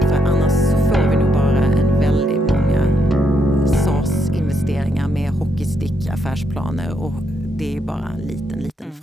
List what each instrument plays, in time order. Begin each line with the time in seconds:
Already playing: ambient pad E3 A3 F#4 C#5
0.01 fingered electric bass F#1
0.94 fingered electric bass F#1
2.49 fingered electric bass F#1
3.11 fingered electric bass C#2
3.73 fingered electric bass F#1
4.04 fingered electric bass F#1